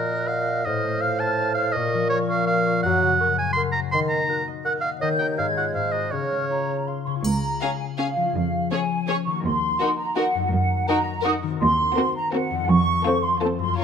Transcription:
Already playing: A#2 A#3 F#4 A#4 D#5 F#6
0.11 D#5
0.28 F5 F#5
0.47 D#5
0.65 A2 C5 D#5 F6
0.84 A3
1.01 F4 F5
1.20 C5 A5
1.40 F5
1.54 C5 F5
1.72 A#2 A#4 D#5 C#6
1.94 F3
2.10 F4 C#5
2.30 C#5 F5
2.47 F5
2.65 C#5
2.83 F#2 F#3 F#5
3.02 C#3
3.20 F#4 A#4 C#6
3.38 C#5 G#5
3.53 A#4 F#5 C6 C#6
3.72 C#5 A#5
3.92 D#3 C6
4.09 A#3 A#5
4.29 F#4 A#4 F#6
4.47 D#5
4.65 A#4 F#5 F#6
4.81 D#5 F5
5.00 D#3 C#5 D#5 G6
5.19 G4 A#4 G5
5.37 G#2 G#3 C#5 F5 G#6
5.57 F4 G#4 F#5
5.73 G#2 C5 F5 F#6
5.92 F#4 A#4 D#5
6.11 C#3 C#5 F6
6.32 G#3
6.50 F4 A#5
6.69 C#5
6.88 F5 C6
7.06 C#3 C#5 C6 C#6
7.11 C#4
7.16 F4
7.20 G#4
7.24 C#2 A#5, triangle
7.61 C#4 G#4 F5
7.79 G#5
7.97 C#4 G#4 F5
8.16 F3
8.21 C#4
8.25 F4
8.30 G#4
8.35 F2 F5
8.72 C#4 G#4 C#5 G#5
9.07 C#4 G#4 C#5 C#6
9.26 D#3 C#6
9.31 A#3
9.36 F#4
9.40 D#2 A#4
9.44 C6
9.80 D#4 F#4 A#4
9.98 A#5
10.15 D#4 F#4 A#4 F#5
10.35 F#2
10.39 D#4
10.44 F#4
10.48 A#4
10.52 F#2 F#5
10.88 D#4 F#4 A#4 A#5
11.22 D#4 F#4 A#4 D#6
11.43 D#3
11.47 C4
11.52 F#4
11.56 A#4
11.61 D#2 C6
11.97 C4 F#4 A#4
12.15 A#5
12.33 C4 F#4 A#4 F#5
12.51 F2
12.55 C4
12.60 F4
12.64 A4
12.68 F2 C#6
13.05 C4 F4 A4
13.23 C6
13.41 C4 F4 A4 A5
13.59 F#2 C6
13.63 A#3
13.68 F4
13.73 C#5
13.77 F#2 A#3 F4 C#5 A#5

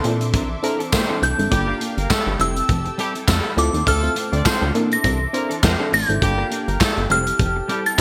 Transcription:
Already playing: A4 C6 D6
0.04 A#2 E3 C4 D4 E4 A4 E5, closed hi-hat
0.20 muted clean electric guitar stroke, closed hi-hat
0.33 A#1 E3 C4 D4 A#4, kick, closed hi-hat
0.50 muted clean electric guitar stroke
0.63 A#3 C4 D4 E4 A4 A#4, muted clean electric guitar stroke, closed hi-hat
0.79 E3 C4 D4 A4, closed hi-hat
0.92 A#2 C4 E4 A4 C5, kick, snare, clap, tambourine
1.09 E3 C4 D4 E4 A4
1.22 C2 E3 C4 D4 A4 G6, closed hi-hat
1.38 G#1 C4 D4 E4 A4, muted clean electric guitar stroke, closed hi-hat
1.51 G1 G3 A#3 D4 F4 G4 A4 F5 G5, muted clean electric guitar stroke, kick, closed hi-hat
1.67 A#3 D4 F4 A#4
1.80 A#3 D4 F4 A#4, closed hi-hat
1.97 G1 A#3 A#4, muted clean electric guitar stroke, closed hi-hat
2.10 A3 A4, muted clean electric guitar stroke, kick, snare, clap, tambourine
2.26 G1, muted clean electric guitar stroke
2.39 F1 G3 C4 E4 G4 A4 C5 A5 E6, closed hi-hat
2.56 muted clean electric guitar stroke, closed hi-hat
2.69 F1, muted clean electric guitar stroke, kick, closed hi-hat
2.85 muted clean electric guitar stroke, closed hi-hat
2.98 G3 C4 E4 G4 A4, closed hi-hat
3.14 G3 C4 E4 A4, closed hi-hat
3.27 F2 A3 A4, muted clean electric guitar stroke, kick, snare, clap, tambourine
3.44 muted clean electric guitar stroke
3.56 D2 A3 C4 E4 F4 A4 C6 D6, closed hi-hat
3.73 D#2 A3 C4 F4 A4, closed hi-hat
3.86 D2 A3 C4 F4 A4 F6, kick, closed hi-hat
4.02 C4 E4 F4 A4, muted clean electric guitar stroke, closed hi-hat
4.15 A3 C4 F4 C5, closed hi-hat
4.32 D2 A3 C4 D4 F4 C5 D5, closed hi-hat
4.45 C4 E4 F4 A4 C5, muted clean electric guitar stroke, kick, snare, clap, tambourine
4.61 D2 A3 C4 F4 A4
4.74 A#2 E3 C4 D4 E4 A4 E5, closed hi-hat
4.91 A#6, muted clean electric guitar stroke, closed hi-hat
5.03 C2 E3 C4 D4 A#4, kick, closed hi-hat
5.20 muted clean electric guitar stroke
5.33 A#3 C4 D4 E4 A#4 C5, muted clean electric guitar stroke, closed hi-hat
5.49 E3 C4 D4 A4, closed hi-hat
5.62 F2 C4 E4 A#4 C5, muted clean electric guitar stroke, kick, snare, clap, tambourine
5.79 E3 C4 D4 E4 A4
5.92 A1 E3 C4 D4 A4 G6, open hi-hat
6.08 G#1 C4 D4 E4 A4, muted clean electric guitar stroke, closed hi-hat
6.21 G1 G3 A#3 D4 F4 G4 A4 F5 G5, muted clean electric guitar stroke, kick, closed hi-hat
6.37 A#3 D4 F4 A#4
6.50 A#3 D4 F4 A#4, closed hi-hat
6.67 G1 A#3 A#4, muted clean electric guitar stroke, closed hi-hat
6.80 A3 A4, muted clean electric guitar stroke, kick, snare, clap, tambourine
6.97 G1, muted clean electric guitar stroke, closed hi-hat
7.09 F1 G3 C4 E4 G4 A4 C5 A5 F6, closed hi-hat
7.26 muted clean electric guitar stroke, closed hi-hat
7.39 F1, muted clean electric guitar stroke, kick, closed hi-hat
7.56 muted clean electric guitar stroke
7.68 G3 C4 E4 G4 A4, closed hi-hat
7.85 G3 C4 E4 A4 A6, closed hi-hat

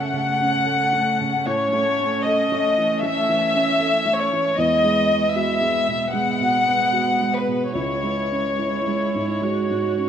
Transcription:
Already playing: F#2 C#3 A3 C#4 A4 F#5
0.13 C#3
0.40 C#4
0.66 A4
0.93 A3
1.21 C#3
1.46 A2 C#4 C#5
1.73 A3
1.99 C#4
2.26 A4 D#5
2.52 A3
2.78 E3
3.03 A3 E5
3.29 E3
3.54 C#4
3.80 A4
4.05 A3
4.19 C#5
4.32 E3
4.58 E2 G#3 B3 D#5
4.84 G#3
5.10 B3
5.35 G#3 B3 F#4 E5
5.61 G#3
5.88 B2
6.13 G#3 B3 F#5
6.40 B2
6.66 B3
6.93 F#4
7.20 G#3
7.34 B4
7.48 B2
7.75 C#2 G#3 E4 C#5
8.03 G#3
8.31 C#4
8.59 E4
8.86 G#3
9.14 G#2
9.41 G#3 F#4
9.70 G#2
9.97 C#4

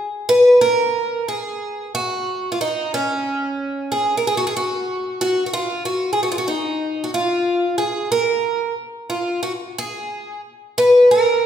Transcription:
0.29 B4
0.61 A#4
1.28 G#4
1.95 F#4
2.52 F4
2.61 D#4
2.94 C#4
3.92 G#4
4.17 A#4
4.27 G#4
4.37 F#4
4.47 G#4
4.57 F#4
5.21 F#4
5.46 F#4
5.53 F4
5.85 F#4
6.13 G#4
6.23 F#4
6.32 F4
6.38 F#4
6.48 D#4
7.04 F#4
7.14 F4
7.78 G#4
8.12 A#4
9.10 F4
9.43 F#4
9.78 G#4
10.78 B4
11.11 A#4

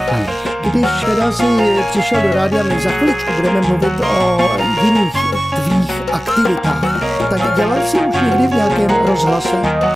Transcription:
Already playing: C2 F#3 F#4 D#5 F#5
0.08 cowbell, high conga, low agogo, long guiro
0.27 A#3 A#4 C5, high conga
0.45 A#3 A#4 C5, cowbell, high conga, low timbale, low agogo, short guiro
0.63 D#2, low conga, low agogo, short guiro
0.83 F#3 F#4 F#5 F6, cowbell, high conga, low conga, low agogo, long guiro
1.02 C2 A#3 A#4 D#5 E6, high conga
1.20 A#1 D#6, cowbell, high conga, low timbale, low agogo, short guiro
1.39 F3 F4 F5 C#6, high conga, low agogo, short guiro
1.57 F3 F4 F5 A#5, cowbell, high conga, low agogo, long guiro
1.76 A#3 A#4 C#5 G#5, high conga
1.94 F5, cowbell, high conga, low timbale, low agogo, short guiro
2.13 F#1 C#4 C#5 E5, high conga, low agogo, short guiro
2.32 D#5, cowbell, high conga, long guiro
2.51 C#4 C#5, high conga, low agogo
2.70 C2 G#4, cowbell, high conga, low timbale, low agogo, short guiro
2.88 F#3 F#4 F#5, cowbell, high conga, short guiro
3.07 cowbell, high conga, low agogo, long guiro
3.26 A#3 A#4 C5, high conga
3.44 A#3 A#4 C5, cowbell, high conga, low timbale, low agogo, short guiro
3.62 D#2, low conga, low agogo, short guiro
3.82 F#3 F#4 F#5, cowbell, high conga, low conga, low agogo, long guiro
4.01 C2 A#3 A#4 D#5 C#6, high conga
4.19 A#1, cowbell, high conga, low timbale, low agogo, short guiro
4.38 F3 F4 F5 C#6, high conga, low agogo, short guiro
4.57 F3 F4 F5 A#5, cowbell, high conga, low agogo, long guiro
4.76 A#3 A#4 C#5, high conga
4.95 cowbell, high conga, low timbale, low agogo, short guiro
5.14 F#1 C#4 C#5 C#6, high conga, low agogo, short guiro
5.32 C#6, cowbell, high conga, long guiro
5.52 C#4 C#5, high conga, low agogo
5.69 C2, cowbell, high conga, low timbale, low agogo, short guiro
5.88 F#3 F#4 F#5, cowbell, high conga, short guiro
6.07 cowbell, high conga, low agogo, long guiro
6.26 A#3 A#4 C5 F6, high conga
6.44 A#3 A#4 C5, cowbell, high bongo, high conga, high timbale, low agogo, short guiro
6.57 high bongo
6.63 D#2 F6, low conga, low agogo, short guiro
6.71 high bongo
6.81 F#3 F#4 F#5 F6, cowbell, high bongo, high conga, low conga, low agogo, long guiro
6.95 low bongo
7.01 C2 A#3 A#4 C#5 D#5 C#6, high conga, low timbale
7.19 A#1 F6, cowbell, low bongo, low timbale, low agogo, short guiro
7.37 F3 F4 F5 F6, low conga, low timbale, low agogo, short guiro
7.44 low bongo
7.56 F3 F4 F5, cowbell, high conga, low agogo, long guiro
7.76 A#3 F4 A#4 C#5 F5, high conga
7.94 D#3, cowbell, high conga, low timbale, low agogo, short guiro
8.13 F#1 F3 C#4 F#4 C#5 F#5, high conga, low agogo, short guiro
8.32 cowbell, high conga, long guiro
8.51 C#4 G#4 C#5 G#5, high conga, low agogo
8.69 C2 F3, cowbell, high conga, low timbale, low agogo, short guiro
8.89 G#3 G#4 A#4 F#5 A#5, cowbell, high conga, short guiro
9.07 cowbell, high conga, low agogo, long guiro
9.26 A#3 F#4 A#4 C5 F#5, high conga
9.44 A#3 F4 A#4 C5 F5, cowbell, high conga, low timbale, low agogo, short guiro
9.63 D#2 D#3 D#5 D#6, low conga, low agogo, short guiro
9.81 F#3 F#4 D#5 F#5 D#6, cowbell, high conga, low conga, low agogo, long guiro

